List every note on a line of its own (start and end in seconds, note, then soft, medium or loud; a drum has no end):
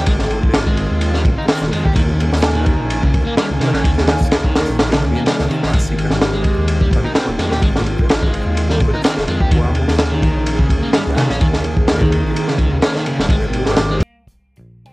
0.00 9.48 D#3 medium
0.00 1.92 C4 medium
0.06 0.40 G#1 loud
0.06 0.12 G#3 medium
0.06 1.94 F4 medium
0.06 kick loud
0.06 ride medium
0.19 snare soft
0.30 ride medium
0.43 0.52 G#1 loud
0.43 kick medium
0.54 0.87 G#1 medium
0.54 snare loud
0.54 ride medium
0.66 1.13 G#3 medium
0.66 kick medium
0.77 ride medium
0.91 1.26 D#2 medium
1.01 ride medium
1.14 1.21 G3 medium
1.14 snare soft
1.25 1.36 G#1 medium
1.25 kick medium
1.25 ride medium
1.38 1.47 D#4 medium
1.48 1.57 C4 medium
1.48 snare loud
1.48 ride medium
1.61 1.70 D#1 medium
1.61 snare soft
1.71 1.83 F2 medium
1.71 1.84 G#3 medium
1.71 ride medium
1.84 1.94 D#2 medium
1.84 1.92 G4 medium
1.84 kick medium
1.95 2.29 D#2 medium
1.95 2.01 D#3 medium
1.95 5.70 A#3 medium
1.95 5.70 C#4 medium
1.95 5.70 G#5 medium
1.95 kick loud
1.95 ride loud
2.20 ride medium
2.32 2.41 D#2 loud
2.32 snare soft
2.42 2.76 D#2 medium
2.42 snare loud
2.42 ride medium
2.55 3.02 D#3 medium
2.66 kick medium
2.66 ride medium
2.80 3.16 A#1 medium
2.90 ride medium
3.03 3.10 C#3 medium
3.03 kick medium
3.14 3.25 D#2 medium
3.14 kick loud
3.14 ride medium
3.26 3.36 A#3 medium
3.37 3.47 G3 medium
3.37 snare loud
3.37 ride medium
3.50 3.59 C#2 medium
3.60 3.72 C3 medium
3.60 3.73 D#3 medium
3.60 snare soft
3.60 ride medium
3.73 3.83 A#1 medium
3.73 3.81 C#4 medium
3.73 snare soft
3.84 4.18 D#2 medium
3.84 3.90 D#3 medium
3.84 kick loud
3.84 ride medium
3.98 snare soft
4.07 snare loud
4.07 ride medium
4.21 4.30 D#2 loud
4.21 kick medium
4.31 4.65 D#2 medium
4.31 snare loud
4.31 ride medium
4.44 4.91 D#3 medium
4.44 kick medium
4.55 snare loud
4.55 ride medium
4.69 5.04 A#1 medium
4.79 snare loud
4.79 ride medium
4.92 5.00 C#3 medium
4.92 snare loud
4.92 ride medium
5.03 5.14 D#2 medium
5.15 5.25 A#3 medium
5.26 5.35 G3 medium
5.26 snare loud
5.26 ride medium
5.39 5.49 C#2 medium
5.39 snare soft
5.50 5.61 C3 medium
5.50 5.62 D#3 medium
5.50 ride medium
5.63 5.72 A#1 medium
5.63 5.70 C#4 medium
5.63 snare soft
5.73 6.07 G#1 medium
5.73 5.79 G#3 medium
5.73 9.47 C4 medium
5.73 7.60 G4 medium
5.73 kick loud
5.73 ride medium
5.98 ride medium
6.10 6.19 G#1 loud
6.10 snare soft
6.20 6.54 G#1 medium
6.20 snare loud
6.20 ride medium
6.33 6.80 G#3 medium
6.44 kick medium
6.44 ride medium
6.57 6.93 D#2 medium
6.68 ride medium
6.81 6.88 G3 medium
6.81 kick medium
6.91 7.02 G#1 medium
6.91 kick medium
6.91 ride medium
7.05 7.14 D#4 medium
7.15 7.24 C4 medium
7.15 snare loud
7.15 ride medium
7.28 7.37 D#1 medium
7.38 7.50 F2 medium
7.38 7.51 G#3 medium
7.38 snare soft
7.38 ride medium
7.51 7.61 D#2 medium
7.51 7.59 G4 medium
7.51 snare soft
7.62 7.96 G#1 medium
7.62 7.68 G#3 medium
7.62 9.49 F4 medium
7.62 kick loud
7.62 ride medium
7.76 snare soft
7.86 ride medium
7.99 8.08 G#1 loud
7.99 kick medium
8.09 8.43 G#1 medium
8.09 snare loud
8.09 ride medium
8.22 8.68 G#3 medium
8.22 kick medium
8.34 ride medium
8.46 8.82 D#2 medium
8.57 ride medium
8.70 8.77 G3 medium
8.70 snare soft
8.80 8.92 G#1 medium
8.80 kick loud
8.80 ride medium
8.93 9.03 D#4 medium
9.04 9.13 C4 medium
9.04 snare loud
9.04 ride medium
9.17 9.26 D#1 medium
9.17 snare soft
9.28 9.39 F2 medium
9.28 9.40 G#3 medium
9.28 ride medium
9.40 9.50 D#2 medium
9.40 9.48 G4 medium
9.40 kick medium
9.51 9.85 D#2 medium
9.51 9.57 D#3 medium
9.51 14.03 D#3 medium
9.51 13.26 A#3 medium
9.51 11.39 C#4 medium
9.51 13.26 G#4 medium
9.51 kick loud
9.51 ride medium
9.75 ride medium
9.88 9.97 D#2 loud
9.88 snare soft
9.98 10.32 D#2 medium
9.98 snare loud
9.98 ride medium
10.11 10.58 D#3 medium
10.22 kick medium
10.22 ride medium
10.35 10.71 A#1 medium
10.46 ride medium
10.59 10.67 C#3 medium
10.59 kick medium
10.69 10.81 D#2 medium
10.69 kick medium
10.69 ride medium
10.82 10.92 A#3 medium
10.93 11.02 G3 medium
10.93 snare loud
10.93 ride medium
11.07 11.15 C#2 medium
11.17 11.28 C3 medium
11.17 11.29 D#3 medium
11.17 snare soft
11.17 ride medium
11.30 11.39 A#1 medium
11.30 11.37 C#4 medium
11.30 snare soft
11.41 11.74 D#2 medium
11.41 11.46 D#3 medium
11.41 14.03 C4 medium
11.41 kick loud
11.41 ride medium
11.53 snare soft
11.64 ride medium
11.77 11.86 D#2 loud
11.77 kick medium
11.88 12.21 D#2 medium
11.88 snare loud
11.88 ride medium
12.01 12.47 D#3 medium
12.01 kick loud
12.12 ride medium
12.25 12.33 A#1 medium
12.36 ride medium
12.48 12.56 C#3 medium
12.48 snare soft
12.58 12.69 C#2 medium
12.58 12.71 D#3 medium
12.58 kick medium
12.58 ride medium
12.72 12.81 D#2 medium
12.72 12.76 C#3 medium
12.82 12.92 C#4 loud
12.82 snare loud
12.82 ride medium
12.95 13.03 D#3 loud
12.95 snare soft
13.06 13.18 C#3 medium
13.06 ride medium
13.19 13.28 D#1 medium
13.19 13.24 G3 loud
13.19 snare medium
13.29 13.62 G#1 loud
13.29 13.35 G#3 medium
13.29 14.03 G4 medium
13.29 kick loud
13.29 ride medium
13.53 ride medium
13.66 13.75 G#1 loud
13.66 snare soft
13.76 14.03 G#1 medium
13.76 snare loud
13.76 ride medium
13.90 14.03 G#3 medium